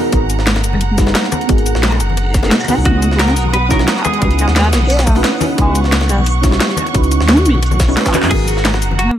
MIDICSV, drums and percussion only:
0, 0, Header, 1, 2, 480
1, 0, Start_track
1, 0, Tempo, 340909
1, 179, Time_signature, 4, 2, 24, 8
1, 12833, End_track
2, 0, Start_track
2, 0, Title_t, "Drums"
2, 176, Note_on_c, 9, 42, 90
2, 178, Note_off_c, 9, 42, 0
2, 178, Note_on_c, 9, 42, 97
2, 180, Note_on_c, 9, 36, 124
2, 319, Note_off_c, 9, 42, 0
2, 320, Note_off_c, 9, 36, 0
2, 417, Note_on_c, 9, 42, 65
2, 417, Note_on_c, 9, 69, 57
2, 419, Note_off_c, 9, 42, 0
2, 419, Note_on_c, 9, 42, 71
2, 546, Note_on_c, 9, 38, 38
2, 558, Note_off_c, 9, 69, 0
2, 560, Note_off_c, 9, 42, 0
2, 657, Note_off_c, 9, 38, 0
2, 657, Note_on_c, 9, 38, 127
2, 657, Note_on_c, 9, 42, 93
2, 661, Note_off_c, 9, 38, 0
2, 661, Note_off_c, 9, 42, 0
2, 661, Note_on_c, 9, 38, 118
2, 661, Note_on_c, 9, 42, 88
2, 783, Note_on_c, 9, 37, 34
2, 788, Note_off_c, 9, 38, 0
2, 788, Note_on_c, 9, 38, 50
2, 788, Note_on_c, 9, 60, 72
2, 802, Note_off_c, 9, 42, 0
2, 899, Note_on_c, 9, 42, 68
2, 899, Note_on_c, 9, 69, 60
2, 902, Note_off_c, 9, 42, 0
2, 902, Note_on_c, 9, 42, 67
2, 924, Note_off_c, 9, 37, 0
2, 929, Note_off_c, 9, 38, 0
2, 929, Note_off_c, 9, 60, 0
2, 1030, Note_on_c, 9, 63, 66
2, 1039, Note_off_c, 9, 69, 0
2, 1043, Note_off_c, 9, 42, 0
2, 1137, Note_on_c, 9, 42, 88
2, 1142, Note_off_c, 9, 42, 0
2, 1142, Note_on_c, 9, 42, 85
2, 1170, Note_off_c, 9, 63, 0
2, 1283, Note_off_c, 9, 42, 0
2, 1377, Note_on_c, 9, 42, 62
2, 1377, Note_on_c, 9, 69, 55
2, 1380, Note_on_c, 9, 36, 108
2, 1382, Note_off_c, 9, 42, 0
2, 1382, Note_on_c, 9, 38, 57
2, 1382, Note_on_c, 9, 42, 67
2, 1500, Note_on_c, 9, 60, 64
2, 1503, Note_on_c, 9, 37, 35
2, 1508, Note_off_c, 9, 38, 0
2, 1508, Note_on_c, 9, 38, 53
2, 1518, Note_off_c, 9, 69, 0
2, 1521, Note_off_c, 9, 36, 0
2, 1522, Note_off_c, 9, 42, 0
2, 1618, Note_off_c, 9, 38, 0
2, 1618, Note_on_c, 9, 38, 127
2, 1618, Note_on_c, 9, 42, 92
2, 1623, Note_off_c, 9, 38, 0
2, 1623, Note_off_c, 9, 42, 0
2, 1623, Note_on_c, 9, 38, 121
2, 1623, Note_on_c, 9, 42, 93
2, 1641, Note_off_c, 9, 60, 0
2, 1644, Note_off_c, 9, 37, 0
2, 1749, Note_off_c, 9, 38, 0
2, 1749, Note_on_c, 9, 38, 45
2, 1763, Note_off_c, 9, 42, 0
2, 1858, Note_on_c, 9, 37, 60
2, 1858, Note_on_c, 9, 42, 64
2, 1858, Note_on_c, 9, 69, 57
2, 1860, Note_on_c, 9, 63, 93
2, 1862, Note_off_c, 9, 42, 0
2, 1862, Note_on_c, 9, 42, 74
2, 1889, Note_off_c, 9, 38, 0
2, 1989, Note_off_c, 9, 42, 0
2, 1989, Note_on_c, 9, 42, 47
2, 1999, Note_off_c, 9, 37, 0
2, 1999, Note_off_c, 9, 69, 0
2, 2001, Note_off_c, 9, 63, 0
2, 2097, Note_off_c, 9, 42, 0
2, 2097, Note_on_c, 9, 42, 92
2, 2101, Note_off_c, 9, 42, 0
2, 2101, Note_on_c, 9, 36, 127
2, 2101, Note_on_c, 9, 42, 98
2, 2227, Note_off_c, 9, 42, 0
2, 2227, Note_on_c, 9, 42, 46
2, 2242, Note_off_c, 9, 36, 0
2, 2338, Note_off_c, 9, 42, 0
2, 2338, Note_on_c, 9, 42, 66
2, 2338, Note_on_c, 9, 69, 59
2, 2342, Note_off_c, 9, 42, 0
2, 2342, Note_on_c, 9, 42, 69
2, 2466, Note_on_c, 9, 38, 55
2, 2479, Note_off_c, 9, 69, 0
2, 2483, Note_off_c, 9, 42, 0
2, 2578, Note_off_c, 9, 38, 0
2, 2578, Note_on_c, 9, 38, 127
2, 2578, Note_on_c, 9, 42, 90
2, 2580, Note_off_c, 9, 38, 0
2, 2580, Note_off_c, 9, 42, 0
2, 2580, Note_on_c, 9, 38, 115
2, 2580, Note_on_c, 9, 42, 91
2, 2704, Note_on_c, 9, 37, 32
2, 2706, Note_on_c, 9, 60, 68
2, 2720, Note_off_c, 9, 38, 0
2, 2720, Note_off_c, 9, 42, 0
2, 2817, Note_on_c, 9, 42, 66
2, 2817, Note_on_c, 9, 69, 59
2, 2819, Note_off_c, 9, 42, 0
2, 2819, Note_on_c, 9, 42, 69
2, 2845, Note_off_c, 9, 37, 0
2, 2847, Note_off_c, 9, 60, 0
2, 2954, Note_on_c, 9, 63, 61
2, 2958, Note_off_c, 9, 69, 0
2, 2960, Note_off_c, 9, 42, 0
2, 3058, Note_on_c, 9, 37, 35
2, 3058, Note_on_c, 9, 42, 88
2, 3059, Note_off_c, 9, 42, 0
2, 3059, Note_on_c, 9, 42, 87
2, 3095, Note_off_c, 9, 63, 0
2, 3199, Note_off_c, 9, 37, 0
2, 3200, Note_off_c, 9, 42, 0
2, 3298, Note_on_c, 9, 42, 64
2, 3298, Note_on_c, 9, 69, 59
2, 3300, Note_off_c, 9, 42, 0
2, 3300, Note_on_c, 9, 36, 115
2, 3300, Note_on_c, 9, 38, 44
2, 3300, Note_on_c, 9, 42, 71
2, 3418, Note_on_c, 9, 60, 70
2, 3424, Note_on_c, 9, 37, 32
2, 3425, Note_off_c, 9, 38, 0
2, 3425, Note_on_c, 9, 38, 57
2, 3439, Note_off_c, 9, 69, 0
2, 3440, Note_off_c, 9, 36, 0
2, 3441, Note_off_c, 9, 42, 0
2, 3539, Note_off_c, 9, 38, 0
2, 3539, Note_on_c, 9, 38, 125
2, 3539, Note_on_c, 9, 42, 87
2, 3558, Note_off_c, 9, 60, 0
2, 3564, Note_off_c, 9, 37, 0
2, 3680, Note_off_c, 9, 38, 0
2, 3680, Note_off_c, 9, 42, 0
2, 3776, Note_on_c, 9, 63, 93
2, 3777, Note_on_c, 9, 46, 87
2, 3779, Note_on_c, 9, 42, 62
2, 3779, Note_on_c, 9, 69, 57
2, 3917, Note_off_c, 9, 63, 0
2, 3918, Note_off_c, 9, 46, 0
2, 3920, Note_off_c, 9, 42, 0
2, 3920, Note_off_c, 9, 69, 0
2, 4018, Note_on_c, 9, 42, 89
2, 4019, Note_on_c, 9, 36, 115
2, 4159, Note_off_c, 9, 42, 0
2, 4160, Note_off_c, 9, 36, 0
2, 4257, Note_on_c, 9, 42, 66
2, 4257, Note_on_c, 9, 69, 61
2, 4259, Note_off_c, 9, 42, 0
2, 4259, Note_on_c, 9, 42, 70
2, 4386, Note_on_c, 9, 38, 37
2, 4398, Note_off_c, 9, 69, 0
2, 4399, Note_off_c, 9, 42, 0
2, 4497, Note_off_c, 9, 38, 0
2, 4497, Note_on_c, 9, 38, 124
2, 4497, Note_on_c, 9, 42, 92
2, 4499, Note_off_c, 9, 38, 0
2, 4499, Note_off_c, 9, 42, 0
2, 4499, Note_on_c, 9, 38, 116
2, 4499, Note_on_c, 9, 42, 90
2, 4618, Note_on_c, 9, 60, 68
2, 4623, Note_on_c, 9, 37, 31
2, 4624, Note_off_c, 9, 38, 0
2, 4624, Note_on_c, 9, 38, 48
2, 4640, Note_off_c, 9, 42, 0
2, 4737, Note_on_c, 9, 42, 66
2, 4737, Note_on_c, 9, 69, 61
2, 4740, Note_off_c, 9, 42, 0
2, 4740, Note_on_c, 9, 42, 70
2, 4759, Note_off_c, 9, 60, 0
2, 4764, Note_off_c, 9, 37, 0
2, 4765, Note_off_c, 9, 38, 0
2, 4856, Note_on_c, 9, 63, 63
2, 4878, Note_off_c, 9, 69, 0
2, 4881, Note_off_c, 9, 42, 0
2, 4977, Note_on_c, 9, 42, 90
2, 4980, Note_off_c, 9, 42, 0
2, 4980, Note_on_c, 9, 42, 82
2, 4997, Note_off_c, 9, 63, 0
2, 5121, Note_off_c, 9, 42, 0
2, 5218, Note_on_c, 9, 38, 59
2, 5218, Note_on_c, 9, 42, 70
2, 5218, Note_on_c, 9, 69, 59
2, 5219, Note_on_c, 9, 36, 111
2, 5341, Note_on_c, 9, 60, 62
2, 5342, Note_off_c, 9, 38, 0
2, 5342, Note_on_c, 9, 38, 54
2, 5343, Note_on_c, 9, 37, 31
2, 5358, Note_off_c, 9, 69, 0
2, 5359, Note_off_c, 9, 42, 0
2, 5360, Note_off_c, 9, 36, 0
2, 5458, Note_off_c, 9, 38, 0
2, 5458, Note_on_c, 9, 38, 118
2, 5458, Note_on_c, 9, 42, 90
2, 5459, Note_off_c, 9, 38, 0
2, 5459, Note_off_c, 9, 42, 0
2, 5459, Note_on_c, 9, 38, 115
2, 5459, Note_on_c, 9, 42, 89
2, 5482, Note_off_c, 9, 60, 0
2, 5484, Note_off_c, 9, 37, 0
2, 5583, Note_off_c, 9, 38, 0
2, 5583, Note_on_c, 9, 38, 46
2, 5600, Note_off_c, 9, 42, 0
2, 5697, Note_on_c, 9, 42, 71
2, 5699, Note_off_c, 9, 42, 0
2, 5699, Note_on_c, 9, 37, 55
2, 5699, Note_on_c, 9, 42, 64
2, 5699, Note_on_c, 9, 69, 60
2, 5707, Note_on_c, 9, 63, 96
2, 5724, Note_off_c, 9, 38, 0
2, 5822, Note_off_c, 9, 42, 0
2, 5822, Note_on_c, 9, 42, 47
2, 5840, Note_off_c, 9, 37, 0
2, 5840, Note_off_c, 9, 69, 0
2, 5848, Note_off_c, 9, 63, 0
2, 5937, Note_off_c, 9, 42, 0
2, 5937, Note_on_c, 9, 42, 99
2, 5938, Note_off_c, 9, 42, 0
2, 5938, Note_on_c, 9, 42, 92
2, 5939, Note_on_c, 9, 36, 114
2, 6063, Note_off_c, 9, 42, 0
2, 6063, Note_on_c, 9, 42, 46
2, 6080, Note_off_c, 9, 36, 0
2, 6177, Note_off_c, 9, 42, 0
2, 6177, Note_on_c, 9, 42, 68
2, 6179, Note_off_c, 9, 42, 0
2, 6179, Note_on_c, 9, 42, 66
2, 6179, Note_on_c, 9, 69, 61
2, 6304, Note_on_c, 9, 38, 56
2, 6320, Note_off_c, 9, 42, 0
2, 6320, Note_off_c, 9, 69, 0
2, 6419, Note_off_c, 9, 38, 0
2, 6419, Note_on_c, 9, 38, 123
2, 6419, Note_on_c, 9, 42, 96
2, 6543, Note_on_c, 9, 60, 63
2, 6560, Note_off_c, 9, 38, 0
2, 6560, Note_off_c, 9, 42, 0
2, 6658, Note_on_c, 9, 42, 68
2, 6658, Note_on_c, 9, 69, 67
2, 6659, Note_off_c, 9, 42, 0
2, 6659, Note_on_c, 9, 38, 108
2, 6659, Note_on_c, 9, 42, 80
2, 6684, Note_off_c, 9, 60, 0
2, 6786, Note_on_c, 9, 63, 64
2, 6799, Note_off_c, 9, 69, 0
2, 6800, Note_off_c, 9, 38, 0
2, 6800, Note_off_c, 9, 42, 0
2, 6898, Note_on_c, 9, 37, 34
2, 6898, Note_on_c, 9, 42, 90
2, 6899, Note_on_c, 9, 46, 71
2, 6927, Note_off_c, 9, 63, 0
2, 7024, Note_off_c, 9, 42, 0
2, 7024, Note_on_c, 9, 38, 108
2, 7024, Note_on_c, 9, 42, 79
2, 7039, Note_off_c, 9, 37, 0
2, 7040, Note_off_c, 9, 46, 0
2, 7138, Note_off_c, 9, 42, 0
2, 7138, Note_on_c, 9, 42, 66
2, 7138, Note_on_c, 9, 69, 61
2, 7140, Note_on_c, 9, 36, 106
2, 7165, Note_off_c, 9, 38, 0
2, 7256, Note_on_c, 9, 60, 64
2, 7262, Note_on_c, 9, 37, 35
2, 7265, Note_on_c, 9, 46, 74
2, 7278, Note_off_c, 9, 42, 0
2, 7278, Note_off_c, 9, 69, 0
2, 7280, Note_off_c, 9, 36, 0
2, 7377, Note_on_c, 9, 38, 111
2, 7377, Note_on_c, 9, 42, 91
2, 7381, Note_off_c, 9, 38, 0
2, 7381, Note_off_c, 9, 42, 0
2, 7381, Note_on_c, 9, 38, 119
2, 7381, Note_on_c, 9, 42, 90
2, 7397, Note_off_c, 9, 60, 0
2, 7403, Note_off_c, 9, 37, 0
2, 7406, Note_off_c, 9, 46, 0
2, 7522, Note_off_c, 9, 38, 0
2, 7522, Note_off_c, 9, 42, 0
2, 7611, Note_on_c, 9, 63, 98
2, 7618, Note_on_c, 9, 42, 64
2, 7618, Note_on_c, 9, 69, 64
2, 7621, Note_on_c, 9, 46, 86
2, 7752, Note_off_c, 9, 63, 0
2, 7759, Note_off_c, 9, 42, 0
2, 7759, Note_off_c, 9, 69, 0
2, 7762, Note_off_c, 9, 46, 0
2, 7858, Note_on_c, 9, 42, 98
2, 7861, Note_on_c, 9, 36, 115
2, 7863, Note_off_c, 9, 42, 0
2, 7863, Note_on_c, 9, 42, 98
2, 8001, Note_off_c, 9, 36, 0
2, 8003, Note_off_c, 9, 42, 0
2, 8098, Note_on_c, 9, 42, 70
2, 8098, Note_on_c, 9, 69, 62
2, 8102, Note_off_c, 9, 42, 0
2, 8102, Note_on_c, 9, 42, 68
2, 8227, Note_on_c, 9, 38, 38
2, 8239, Note_off_c, 9, 69, 0
2, 8243, Note_off_c, 9, 42, 0
2, 8338, Note_off_c, 9, 38, 0
2, 8338, Note_on_c, 9, 38, 126
2, 8338, Note_on_c, 9, 42, 102
2, 8342, Note_off_c, 9, 38, 0
2, 8342, Note_off_c, 9, 42, 0
2, 8342, Note_on_c, 9, 38, 115
2, 8342, Note_on_c, 9, 42, 88
2, 8461, Note_on_c, 9, 60, 63
2, 8464, Note_on_c, 9, 37, 34
2, 8467, Note_off_c, 9, 38, 0
2, 8467, Note_on_c, 9, 38, 52
2, 8483, Note_off_c, 9, 42, 0
2, 8579, Note_on_c, 9, 42, 68
2, 8579, Note_on_c, 9, 69, 64
2, 8580, Note_off_c, 9, 42, 0
2, 8580, Note_on_c, 9, 42, 68
2, 8602, Note_off_c, 9, 60, 0
2, 8605, Note_off_c, 9, 37, 0
2, 8607, Note_off_c, 9, 38, 0
2, 8707, Note_on_c, 9, 63, 68
2, 8720, Note_off_c, 9, 69, 0
2, 8721, Note_off_c, 9, 42, 0
2, 8820, Note_on_c, 9, 42, 88
2, 8848, Note_off_c, 9, 63, 0
2, 8961, Note_off_c, 9, 42, 0
2, 9060, Note_on_c, 9, 38, 58
2, 9060, Note_on_c, 9, 42, 70
2, 9061, Note_off_c, 9, 42, 0
2, 9061, Note_on_c, 9, 36, 102
2, 9061, Note_on_c, 9, 42, 67
2, 9061, Note_on_c, 9, 69, 65
2, 9169, Note_on_c, 9, 60, 60
2, 9186, Note_off_c, 9, 38, 0
2, 9186, Note_on_c, 9, 37, 34
2, 9186, Note_on_c, 9, 38, 56
2, 9202, Note_off_c, 9, 36, 0
2, 9202, Note_off_c, 9, 42, 0
2, 9202, Note_off_c, 9, 69, 0
2, 9299, Note_off_c, 9, 38, 0
2, 9299, Note_on_c, 9, 38, 116
2, 9299, Note_on_c, 9, 42, 96
2, 9302, Note_off_c, 9, 38, 0
2, 9302, Note_off_c, 9, 42, 0
2, 9302, Note_on_c, 9, 38, 115
2, 9302, Note_on_c, 9, 42, 94
2, 9310, Note_off_c, 9, 60, 0
2, 9327, Note_off_c, 9, 37, 0
2, 9426, Note_off_c, 9, 38, 0
2, 9426, Note_on_c, 9, 38, 42
2, 9443, Note_off_c, 9, 42, 0
2, 9523, Note_on_c, 9, 63, 82
2, 9540, Note_on_c, 9, 37, 54
2, 9540, Note_on_c, 9, 42, 72
2, 9540, Note_on_c, 9, 69, 64
2, 9542, Note_off_c, 9, 42, 0
2, 9542, Note_on_c, 9, 42, 75
2, 9567, Note_off_c, 9, 38, 0
2, 9664, Note_off_c, 9, 63, 0
2, 9667, Note_off_c, 9, 42, 0
2, 9667, Note_on_c, 9, 42, 47
2, 9681, Note_off_c, 9, 37, 0
2, 9681, Note_off_c, 9, 69, 0
2, 9778, Note_off_c, 9, 42, 0
2, 9778, Note_on_c, 9, 42, 99
2, 9781, Note_on_c, 9, 36, 114
2, 9782, Note_off_c, 9, 42, 0
2, 9782, Note_on_c, 9, 42, 101
2, 9904, Note_on_c, 9, 69, 29
2, 9907, Note_off_c, 9, 42, 0
2, 9907, Note_on_c, 9, 42, 46
2, 9922, Note_off_c, 9, 36, 0
2, 10018, Note_off_c, 9, 42, 0
2, 10018, Note_off_c, 9, 69, 0
2, 10018, Note_on_c, 9, 42, 71
2, 10018, Note_on_c, 9, 69, 62
2, 10020, Note_off_c, 9, 42, 0
2, 10020, Note_on_c, 9, 42, 72
2, 10145, Note_on_c, 9, 38, 55
2, 10158, Note_off_c, 9, 69, 0
2, 10161, Note_off_c, 9, 42, 0
2, 10257, Note_off_c, 9, 38, 0
2, 10257, Note_on_c, 9, 38, 122
2, 10257, Note_on_c, 9, 42, 101
2, 10260, Note_off_c, 9, 38, 0
2, 10260, Note_off_c, 9, 42, 0
2, 10260, Note_on_c, 9, 38, 122
2, 10260, Note_on_c, 9, 42, 85
2, 10377, Note_on_c, 9, 60, 63
2, 10382, Note_on_c, 9, 37, 35
2, 10382, Note_on_c, 9, 69, 29
2, 10401, Note_off_c, 9, 38, 0
2, 10401, Note_off_c, 9, 42, 0
2, 10497, Note_off_c, 9, 69, 0
2, 10497, Note_on_c, 9, 42, 70
2, 10497, Note_on_c, 9, 69, 61
2, 10500, Note_off_c, 9, 42, 0
2, 10500, Note_on_c, 9, 42, 70
2, 10518, Note_off_c, 9, 60, 0
2, 10523, Note_off_c, 9, 37, 0
2, 10625, Note_on_c, 9, 63, 64
2, 10638, Note_off_c, 9, 69, 0
2, 10641, Note_off_c, 9, 42, 0
2, 10737, Note_on_c, 9, 37, 35
2, 10737, Note_on_c, 9, 42, 98
2, 10741, Note_off_c, 9, 42, 0
2, 10741, Note_on_c, 9, 42, 76
2, 10765, Note_off_c, 9, 63, 0
2, 10858, Note_on_c, 9, 63, 81
2, 10863, Note_on_c, 9, 69, 28
2, 10878, Note_off_c, 9, 37, 0
2, 10882, Note_off_c, 9, 42, 0
2, 10977, Note_off_c, 9, 69, 0
2, 10977, Note_on_c, 9, 42, 72
2, 10977, Note_on_c, 9, 69, 63
2, 10980, Note_on_c, 9, 36, 99
2, 10981, Note_off_c, 9, 42, 0
2, 10981, Note_on_c, 9, 38, 105
2, 10981, Note_on_c, 9, 42, 85
2, 10999, Note_off_c, 9, 63, 0
2, 11103, Note_on_c, 9, 60, 66
2, 11104, Note_on_c, 9, 37, 35
2, 11118, Note_off_c, 9, 69, 0
2, 11121, Note_off_c, 9, 36, 0
2, 11122, Note_off_c, 9, 38, 0
2, 11122, Note_off_c, 9, 42, 0
2, 11219, Note_on_c, 9, 38, 113
2, 11219, Note_on_c, 9, 42, 95
2, 11220, Note_on_c, 9, 46, 74
2, 11243, Note_off_c, 9, 60, 0
2, 11245, Note_off_c, 9, 37, 0
2, 11344, Note_on_c, 9, 37, 57
2, 11344, Note_on_c, 9, 69, 30
2, 11345, Note_on_c, 9, 36, 59
2, 11346, Note_off_c, 9, 38, 0
2, 11346, Note_off_c, 9, 42, 0
2, 11346, Note_on_c, 9, 38, 102
2, 11346, Note_on_c, 9, 42, 78
2, 11360, Note_off_c, 9, 46, 0
2, 11458, Note_off_c, 9, 42, 0
2, 11458, Note_off_c, 9, 69, 0
2, 11458, Note_on_c, 9, 39, 90
2, 11458, Note_on_c, 9, 42, 67
2, 11458, Note_on_c, 9, 69, 62
2, 11461, Note_on_c, 9, 63, 97
2, 11484, Note_off_c, 9, 37, 0
2, 11486, Note_off_c, 9, 36, 0
2, 11486, Note_off_c, 9, 38, 0
2, 11582, Note_off_c, 9, 39, 0
2, 11582, Note_on_c, 9, 39, 101
2, 11585, Note_on_c, 9, 46, 83
2, 11599, Note_off_c, 9, 42, 0
2, 11599, Note_off_c, 9, 69, 0
2, 11602, Note_off_c, 9, 63, 0
2, 11697, Note_on_c, 9, 42, 98
2, 11697, Note_on_c, 9, 49, 75
2, 11699, Note_on_c, 9, 36, 115
2, 11700, Note_off_c, 9, 42, 0
2, 11700, Note_on_c, 9, 42, 97
2, 11723, Note_off_c, 9, 39, 0
2, 11726, Note_off_c, 9, 46, 0
2, 11837, Note_off_c, 9, 49, 0
2, 11840, Note_off_c, 9, 36, 0
2, 11840, Note_off_c, 9, 42, 0
2, 11937, Note_on_c, 9, 42, 67
2, 11937, Note_on_c, 9, 69, 62
2, 11940, Note_off_c, 9, 42, 0
2, 11940, Note_on_c, 9, 42, 71
2, 12067, Note_on_c, 9, 38, 37
2, 12078, Note_off_c, 9, 69, 0
2, 12081, Note_off_c, 9, 42, 0
2, 12177, Note_off_c, 9, 38, 0
2, 12177, Note_on_c, 9, 38, 127
2, 12177, Note_on_c, 9, 42, 103
2, 12180, Note_off_c, 9, 38, 0
2, 12180, Note_off_c, 9, 42, 0
2, 12180, Note_on_c, 9, 38, 121
2, 12180, Note_on_c, 9, 42, 93
2, 12303, Note_on_c, 9, 37, 36
2, 12304, Note_on_c, 9, 60, 67
2, 12305, Note_off_c, 9, 38, 0
2, 12305, Note_on_c, 9, 38, 51
2, 12321, Note_off_c, 9, 42, 0
2, 12418, Note_on_c, 9, 42, 68
2, 12418, Note_on_c, 9, 69, 62
2, 12420, Note_off_c, 9, 42, 0
2, 12420, Note_on_c, 9, 42, 72
2, 12444, Note_off_c, 9, 37, 0
2, 12445, Note_off_c, 9, 38, 0
2, 12445, Note_off_c, 9, 60, 0
2, 12550, Note_on_c, 9, 63, 77
2, 12559, Note_off_c, 9, 69, 0
2, 12561, Note_off_c, 9, 42, 0
2, 12657, Note_on_c, 9, 42, 99
2, 12658, Note_off_c, 9, 42, 0
2, 12658, Note_on_c, 9, 42, 88
2, 12690, Note_off_c, 9, 63, 0
2, 12799, Note_off_c, 9, 42, 0
2, 12833, End_track
0, 0, End_of_file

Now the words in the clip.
irgendwie ja, Interessen und Berufsgruppen so haben. Und ich glaube, dadurch ja. kommt es auch, dass die Zoom-Meetings so abwechslungsreich sind, ne?